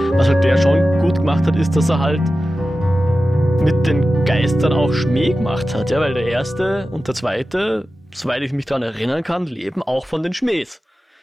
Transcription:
0.00 0.18 E2 medium
0.00 0.51 G3 soft
0.00 2.62 C#4 soft
0.00 0.13 G4 medium
0.11 2.62 F#2 soft
0.11 1.31 C#5 medium
0.52 0.91 E3 soft
0.52 0.91 G3 soft
0.52 0.91 A#3 soft
0.92 1.30 E3 soft
0.92 1.31 G3 soft
0.92 1.31 A#3 soft
1.31 1.72 E3 soft
1.31 1.73 G3 soft
1.31 1.74 A#3 soft
1.73 2.16 E3 soft
1.73 2.16 G3 soft
1.73 2.17 A#3 soft
2.17 2.62 E3 soft
2.17 2.62 G3 soft
2.17 2.63 A#3 soft
2.55 6.92 B1 soft
2.55 6.89 B4 soft
2.81 7.15 F#2 soft
3.07 7.41 B2 soft
3.33 7.67 D3 soft
3.59 7.93 F#3 soft
3.86 8.20 B3 soft
4.14 8.49 D4 soft
4.43 8.64 F#4 soft
4.74 8.65 B4 soft
5.04 8.64 D5 soft
5.36 8.65 F#5 soft
5.69 8.65 B5 soft
6.01 8.64 D6 soft
6.36 8.65 F#6 soft

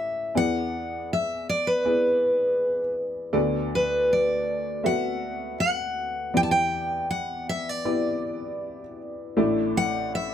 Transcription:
0.00 0.31 A1 medium
0.00 0.31 A2 medium
0.00 0.38 A3 medium
0.00 0.35 E4 medium
0.00 0.37 G4 soft
0.00 0.37 C#5 medium
0.00 0.37 E5 medium
0.35 3.30 E2 medium
0.35 3.31 E3 medium
0.35 1.29 B3 medium
0.35 1.29 E4 medium
0.35 1.29 G#4 medium
0.35 1.29 D5 medium
0.35 1.13 F#5 loud
1.13 1.47 E5 medium
1.49 1.68 D5 medium
1.67 2.94 B4 medium
1.85 2.79 B3 medium
1.85 2.79 E4 medium
1.85 2.79 G#4 medium
1.85 2.79 D5 medium
3.33 6.30 D2 medium
3.33 6.29 D3 medium
3.33 4.27 B3 medium
3.33 4.27 F#4 medium
3.33 4.27 A4 medium
3.33 4.27 D5 medium
3.75 4.12 B4 medium
4.13 4.86 D5 medium
4.83 5.77 B3 medium
4.83 5.78 F#4 medium
4.83 5.78 A4 medium
4.83 5.78 E5 medium
4.83 5.59 F#5 medium
5.60 6.36 F#5 medium
6.34 9.34 E2 medium
6.34 9.34 E3 medium
6.34 7.28 B3 medium
6.34 7.28 E4 medium
6.34 7.28 G4 medium
6.34 7.28 D5 medium
6.34 6.43 G5 loud
6.43 6.49 A5 medium
6.51 7.10 G5 loud
7.11 7.49 F#5 medium
7.49 7.69 E5 medium
7.69 9.01 D5 medium
7.85 8.81 B3 medium
7.85 8.81 E4 medium
7.85 8.81 G4 medium
7.85 8.81 D5 medium
9.37 10.33 A1 medium
9.37 10.33 A2 medium
9.37 10.32 A3 medium
9.37 10.32 D4 medium
9.37 10.32 E4 medium
9.37 10.32 D5 medium
9.77 10.15 F#5 medium
10.15 10.33 E5 medium

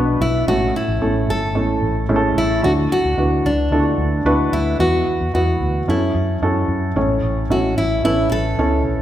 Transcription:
0.00 0.16 B1 medium
0.00 0.49 B2 soft
0.00 0.50 B3 medium
0.00 0.17 D4 medium
0.00 0.50 D4 medium
0.00 0.50 F#4 medium
0.00 0.49 B4 medium
0.21 0.43 B1 medium
0.21 0.46 E4 medium
0.47 0.70 A1 medium
0.47 1.25 A2 medium
0.47 0.93 A3 medium
0.47 0.93 C#4 soft
0.47 0.93 E4 soft
0.47 0.73 F#4 medium
0.47 0.93 A4 medium
0.76 1.31 E4 medium
0.88 0.99 A1 medium
1.02 1.24 A1 medium
1.02 1.47 A3 medium
1.02 1.47 C#4 soft
1.02 1.47 E4 soft
1.02 1.47 A4 medium
1.28 1.55 G1 medium
1.28 2.38 A4 medium
1.55 1.77 A1 medium
1.55 2.01 A3 medium
1.55 2.01 C#4 medium
1.55 2.01 E4 medium
1.55 2.01 A4 medium
1.83 2.05 A1 medium
2.09 2.32 A1 medium
2.09 2.55 A3 medium
2.09 2.55 C#4 medium
2.09 2.55 E4 medium
2.09 2.16 G#4 medium
2.16 2.58 A4 medium
2.37 2.59 A1 medium
2.37 2.63 E4 medium
2.63 2.86 D2 medium
2.63 3.41 D3 medium
2.63 3.09 D4 medium
2.63 3.09 E4 medium
2.63 3.09 F#4 medium
2.63 2.71 F#4 medium
2.63 3.09 A4 medium
2.92 3.47 F#4 medium
3.04 3.15 D2 medium
3.17 3.40 D2 medium
3.17 3.63 D4 medium
3.17 3.63 E4 soft
3.17 3.64 F#4 medium
3.17 3.64 B4 medium
3.45 3.67 C#2 medium
3.45 4.57 D4 medium
3.71 3.94 D2 medium
3.71 4.18 D4 medium
3.71 4.17 E4 soft
3.71 3.79 F4 soft
3.71 4.18 A4 medium
3.79 4.21 F#4 medium
3.98 4.21 D2 medium
4.25 4.48 D2 medium
4.25 4.71 D4 medium
4.25 4.72 E4 medium
4.25 4.71 F#4 medium
4.25 4.72 B4 medium
4.52 4.75 D2 medium
4.52 4.78 E4 medium
4.79 5.02 E2 loud
4.79 5.57 E3 soft
4.79 5.25 B3 medium
4.79 5.25 E4 soft
4.79 5.25 F#4 medium
4.79 5.34 F#4 medium
4.79 5.26 B4 medium
5.21 5.32 E2 medium
5.34 5.56 E2 medium
5.34 5.80 B3 medium
5.34 5.80 E4 medium
5.34 5.80 F#4 medium
5.34 5.90 F#4 medium
5.34 5.80 B4 medium
5.60 5.83 D2 medium
5.88 6.10 F#2 medium
5.88 6.34 C#4 medium
5.88 6.34 E4 medium
5.88 6.66 E4 medium
5.88 6.34 F#4 medium
5.88 6.34 A4 medium
6.15 6.37 F#2 medium
6.42 6.64 F#2 medium
6.42 6.88 C#4 medium
6.42 6.88 E4 medium
6.42 6.88 F#4 medium
6.42 6.88 A4 medium
6.68 6.91 F#2 medium
6.96 7.18 A1 medium
6.96 7.74 A2 medium
6.96 7.42 C#4 medium
6.96 7.42 E4 medium
6.96 7.42 A4 medium
6.96 7.42 C#5 medium
7.23 7.45 A1 medium
7.50 7.72 A1 medium
7.50 7.96 C#4 medium
7.50 7.96 E4 medium
7.50 7.77 F#4 medium
7.50 7.96 A4 soft
7.50 7.96 E5 medium
7.78 8.00 A1 medium
7.78 8.03 E4 medium
8.04 8.26 A1 medium
8.04 8.50 C#4 medium
8.04 8.50 E4 medium
8.04 8.30 E4 medium
8.04 8.50 A4 medium
8.04 8.50 B4 medium
8.31 8.54 A1 medium
8.31 8.82 A4 medium
8.58 8.85 C#2 medium
8.58 9.02 C#4 medium
8.58 9.02 E4 medium
8.58 9.02 A4 medium
8.58 9.02 C#5 medium
8.85 9.02 A#1 medium

